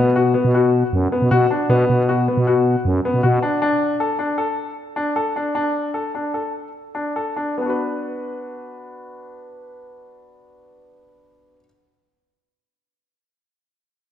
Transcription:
Already playing: fm bass B2
0.16 grand piano F#4
0.34 grand piano B3
0.45 fm bass B2
0.54 grand piano F#4
0.93 fm bass F#2
1.12 grand piano B3
1.22 fm bass B2
1.31 fm bass B2, grand piano F#4
1.51 grand piano D4
1.70 fm bass B2, grand piano B3
1.90 fm bass B2
2.09 grand piano F#4
2.28 grand piano B3
2.37 fm bass B2
2.47 grand piano F#4
2.85 fm bass F#2
3.05 grand piano B3
3.14 fm bass B2
3.23 fm bass B2, grand piano F#4
3.42 grand piano D4
3.62 grand piano D4
4.00 grand piano A4
4.19 grand piano D4
4.38 grand piano A4
4.96 grand piano D4
5.16 grand piano A4
5.36 grand piano D4
5.55 grand piano D4
5.94 grand piano A4
6.15 grand piano D4
6.34 grand piano A4
6.95 grand piano D4
7.16 grand piano A4
7.36 grand piano D4
7.58 grand piano B3 D4
7.66 grand piano F#4 B4

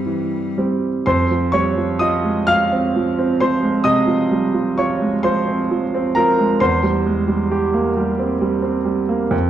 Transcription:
Already playing: grand piano G2 G3 C4, cello G3
0.06 grand piano E3
0.58 grand piano G3 C4
1.06 grand piano F2 C5 C6
1.31 grand piano F3
1.52 grand piano G3 C#5 C#6
1.77 grand piano F3
1.99 grand piano F4 D#5 D#6
2.24 grand piano G#3
2.47 grand piano F3 F5 F6
2.72 grand piano C4
2.96 grand piano F3
3.19 grand piano C4
3.41 grand piano F3 C5 C6
3.63 grand piano G#3
3.84 grand piano C3 D#5 D#6
4.07 grand piano F3
4.31 grand piano G3
4.54 grand piano F3
4.78 grand piano F4 C#5 C#6
5.01 grand piano G#3
5.23 grand piano F3 C5 C6
5.48 grand piano C4
5.71 grand piano F3
5.94 grand piano C4
6.15 grand piano F3 A#4 A#5
6.39 grand piano G#3
6.60 grand piano E2 C5 C6
6.83 grand piano G3
7.06 grand piano G#3
7.28 grand piano G3
7.51 grand piano G4
7.74 grand piano A#3
7.97 grand piano G3
8.19 grand piano C4
8.41 grand piano G3
8.62 grand piano C4
8.85 grand piano G3
9.09 grand piano A#3
9.31 grand piano F2

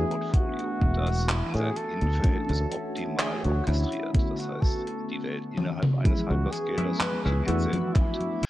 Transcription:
Already playing: fm electric piano E3 A3 B3 D4 F#4, flugelhorn G#4, ambient pad B4 E5
0.11 closed hi-hat
0.34 flugelhorn F#4, kick, closed hi-hat
0.59 closed hi-hat
0.81 fretless electric bass E1, kick
1.07 closed hi-hat
1.29 flugelhorn E4, clap, closed hi-hat
1.54 fretless electric bass A2, flugelhorn G#4, closed hi-hat
1.76 flugelhorn A4, closed hi-hat
2.01 fretless electric bass D2, closed hi-hat
2.22 fm electric piano E3 A3 C#4 D4 F#4, ambient pad C#5 E5 F#5, kick, closed hi-hat
2.49 fretless electric bass D2, closed hi-hat
2.72 closed hi-hat
2.97 closed hi-hat
3.19 flugelhorn G#4, clap, closed hi-hat
3.44 fretless electric bass D2, flugelhorn F#4, closed hi-hat
3.66 fretless electric bass D2, flugelhorn E4, closed hi-hat
3.92 closed hi-hat
4.13 fm electric piano D3 A3 B3 C#4 F#4, flugelhorn E4, ambient pad B4 A5 C#6, kick, closed hi-hat
4.39 flugelhorn F#4, closed hi-hat
4.61 flugelhorn A4, kick
4.87 closed hi-hat
5.58 high tom
5.83 mid tom
6.04 fm electric piano E3 G#3 B3 C#4 G#4, flugelhorn E4, ambient pad B4 E5 G#5 C#6, muted fretless electric bass stroke, kick, closed hi-hat, high conga
6.29 fretless electric bass C#2, flugelhorn F#4, high conga
6.51 flugelhorn G#4, closed hi-hat
6.78 clean electric guitar C#4 E4 G#4 B4, closed hi-hat, high conga
6.98 flugelhorn B4, clap, closed hi-hat, high conga
7.24 fretless electric bass C#2, clean electric guitar C#4 E4 G#4 B4, flugelhorn G#4, high conga
7.46 fretless electric bass E2, fm electric piano E3 A3 B3 D4 F#4, clean electric guitar D4 E4 A4 B4, flugelhorn F#4, ambient pad B4 D6, closed hi-hat
7.73 closed hi-hat, high conga
7.94 flugelhorn E4, kick, clap, closed hi-hat, high conga
8.20 closed hi-hat, high conga

